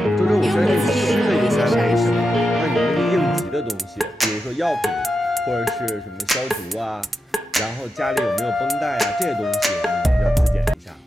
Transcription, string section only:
0.00 1.67 D#3 medium
0.05 1.70 G#2 medium
0.05 1.70 B3 medium
0.05 1.70 G#4 medium
1.72 3.37 A#2 medium
1.72 3.37 F3 medium
1.72 3.37 D4 medium
1.72 3.37 A#4 medium

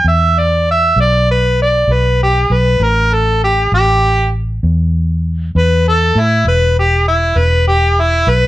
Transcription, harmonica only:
0.08 0.40 E5 medium
0.39 0.66 D5 medium
0.71 0.98 E5 medium
1.00 1.28 D5 medium
1.31 1.58 B4 medium
1.62 1.94 D5 medium
1.93 2.20 B4 medium
2.23 2.54 G4 medium
2.53 2.85 B4 medium
2.83 3.15 A#4 medium
3.13 3.41 A4 medium
3.44 3.72 G4 medium
3.74 4.32 G4 medium
5.58 5.85 B4 medium
5.88 6.21 A4 medium
6.20 6.47 E4 medium
6.48 6.76 B4 medium
6.79 7.07 G4 medium
7.08 7.40 E4 medium
7.39 7.67 B4 medium
7.68 8.02 G4 medium
8.00 8.31 E4 medium
8.30 8.47 B4 loud

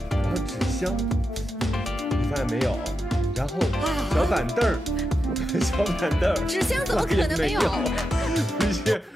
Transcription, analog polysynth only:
0.11 0.38 D4 loud
0.49 0.76 C4 medium
0.86 1.13 A#3 medium
1.24 1.42 A3 medium
1.49 1.85 A3 loud
1.99 2.26 D4 medium
2.36 2.63 D4 loud
2.74 2.92 E4 medium
2.99 3.35 F4 medium
3.49 3.67 G4 medium
3.74 4.01 D4 loud
4.11 4.38 F4 loud
4.49 4.76 E4 loud
4.86 5.13 D4 loud
5.24 5.42 C4 medium
5.49 5.85 C4 loud
5.98 6.26 E4 medium
6.36 6.63 E4 loud
6.73 6.92 F#4 medium
6.99 7.35 E4 medium
7.49 7.67 D4 medium
7.74 8.01 B3 loud
8.11 8.38 E4 loud
8.49 8.76 D4 medium
8.86 8.96 C4 medium

